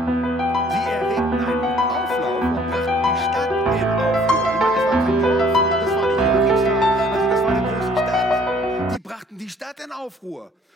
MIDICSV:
0, 0, Header, 1, 2, 480
1, 0, Start_track
1, 0, Key_signature, 1, "minor"
1, 0, Tempo, 626305
1, 1857, Time_signature, 4, 2, 24, 8
1, 4732, Tempo, 650054
1, 6796, End_track
2, 0, Start_track
2, 0, Title_t, "Grand piano"
2, 0, Program_c, 0, 0
2, 0, Note_on_c, 0, 40, 62
2, 57, Note_on_c, 0, 59, 46
2, 75, Control_c, 0, 64, 127
2, 180, Note_on_c, 0, 71, 48
2, 251, Note_off_c, 0, 59, 0
2, 300, Note_on_c, 0, 79, 53
2, 374, Note_off_c, 0, 71, 0
2, 417, Note_on_c, 0, 83, 71
2, 494, Note_off_c, 0, 79, 0
2, 541, Note_on_c, 0, 79, 54
2, 612, Note_off_c, 0, 83, 0
2, 658, Note_on_c, 0, 71, 49
2, 732, Note_off_c, 0, 79, 0
2, 775, Note_on_c, 0, 67, 50
2, 849, Note_off_c, 0, 71, 0
2, 869, Note_off_c, 0, 40, 0
2, 895, Note_on_c, 0, 39, 62
2, 896, Note_off_c, 0, 67, 0
2, 909, Control_c, 0, 64, 0
2, 1012, Note_on_c, 0, 59, 49
2, 1033, Control_c, 0, 64, 127
2, 1131, Note_on_c, 0, 71, 52
2, 1206, Note_off_c, 0, 59, 0
2, 1249, Note_on_c, 0, 78, 55
2, 1326, Note_off_c, 0, 71, 0
2, 1364, Note_on_c, 0, 83, 69
2, 1446, Note_off_c, 0, 78, 0
2, 1491, Note_on_c, 0, 78, 54
2, 1563, Note_off_c, 0, 83, 0
2, 1608, Note_on_c, 0, 71, 57
2, 1686, Note_off_c, 0, 78, 0
2, 1730, Note_on_c, 0, 66, 50
2, 1804, Note_off_c, 0, 71, 0
2, 1827, Note_off_c, 0, 39, 0
2, 1850, Note_on_c, 0, 40, 69
2, 1854, Note_off_c, 0, 66, 0
2, 1872, Control_c, 0, 64, 0
2, 1969, Note_on_c, 0, 59, 47
2, 1977, Control_c, 0, 64, 127
2, 2087, Note_on_c, 0, 71, 57
2, 2165, Note_off_c, 0, 59, 0
2, 2203, Note_on_c, 0, 79, 59
2, 2284, Note_off_c, 0, 71, 0
2, 2328, Note_on_c, 0, 83, 80
2, 2401, Note_off_c, 0, 79, 0
2, 2450, Note_on_c, 0, 79, 59
2, 2523, Note_off_c, 0, 83, 0
2, 2566, Note_on_c, 0, 71, 58
2, 2643, Note_off_c, 0, 79, 0
2, 2684, Note_on_c, 0, 67, 59
2, 2761, Note_off_c, 0, 71, 0
2, 2780, Note_off_c, 0, 40, 0
2, 2802, Note_on_c, 0, 33, 71
2, 2808, Note_off_c, 0, 67, 0
2, 2827, Control_c, 0, 64, 0
2, 2921, Note_on_c, 0, 57, 60
2, 2952, Control_c, 0, 64, 127
2, 3048, Note_on_c, 0, 72, 59
2, 3119, Note_off_c, 0, 57, 0
2, 3172, Note_on_c, 0, 76, 67
2, 3242, Note_off_c, 0, 72, 0
2, 3288, Note_on_c, 0, 84, 88
2, 3363, Note_off_c, 0, 76, 0
2, 3408, Note_on_c, 0, 76, 69
2, 3481, Note_off_c, 0, 84, 0
2, 3532, Note_on_c, 0, 69, 72
2, 3600, Note_off_c, 0, 76, 0
2, 3652, Note_on_c, 0, 72, 61
2, 3722, Note_off_c, 0, 69, 0
2, 3735, Note_off_c, 0, 33, 0
2, 3770, Note_off_c, 0, 72, 0
2, 3770, Note_on_c, 0, 40, 84
2, 3784, Control_c, 0, 64, 0
2, 3890, Note_on_c, 0, 55, 56
2, 3903, Control_c, 0, 64, 127
2, 4011, Note_on_c, 0, 71, 65
2, 4080, Note_off_c, 0, 55, 0
2, 4133, Note_on_c, 0, 76, 69
2, 4201, Note_off_c, 0, 71, 0
2, 4251, Note_on_c, 0, 83, 97
2, 4322, Note_off_c, 0, 76, 0
2, 4378, Note_on_c, 0, 76, 71
2, 4441, Note_off_c, 0, 83, 0
2, 4496, Note_on_c, 0, 67, 63
2, 4566, Note_off_c, 0, 76, 0
2, 4618, Note_on_c, 0, 71, 64
2, 4686, Note_off_c, 0, 67, 0
2, 4702, Note_off_c, 0, 40, 0
2, 4734, Note_off_c, 0, 71, 0
2, 4736, Note_on_c, 0, 36, 79
2, 4745, Control_c, 0, 64, 0
2, 4852, Control_c, 0, 64, 127
2, 4853, Note_on_c, 0, 55, 60
2, 4968, Note_on_c, 0, 69, 65
2, 5039, Note_off_c, 0, 55, 0
2, 5087, Note_on_c, 0, 76, 66
2, 5157, Note_off_c, 0, 69, 0
2, 5206, Note_on_c, 0, 81, 83
2, 5277, Note_off_c, 0, 76, 0
2, 5329, Note_on_c, 0, 76, 59
2, 5398, Note_off_c, 0, 81, 0
2, 5449, Note_on_c, 0, 67, 62
2, 5520, Note_off_c, 0, 76, 0
2, 5572, Note_on_c, 0, 69, 53
2, 5641, Note_off_c, 0, 67, 0
2, 5662, Note_off_c, 0, 36, 0
2, 5690, Note_off_c, 0, 69, 0
2, 5692, Note_on_c, 0, 35, 71
2, 5701, Control_c, 0, 64, 0
2, 5815, Note_on_c, 0, 59, 49
2, 5827, Control_c, 0, 64, 127
2, 5933, Note_on_c, 0, 66, 51
2, 6006, Note_off_c, 0, 59, 0
2, 6056, Note_on_c, 0, 75, 58
2, 6126, Note_off_c, 0, 66, 0
2, 6179, Note_on_c, 0, 78, 73
2, 6247, Note_off_c, 0, 75, 0
2, 6307, Note_on_c, 0, 75, 54
2, 6369, Note_off_c, 0, 78, 0
2, 6426, Note_on_c, 0, 71, 53
2, 6492, Note_off_c, 0, 75, 0
2, 6546, Note_on_c, 0, 66, 53
2, 6611, Note_off_c, 0, 71, 0
2, 6625, Note_off_c, 0, 35, 0
2, 6663, Note_on_c, 0, 42, 51
2, 6730, Note_off_c, 0, 66, 0
2, 6796, Note_off_c, 0, 42, 0
2, 6796, End_track
0, 0, End_of_file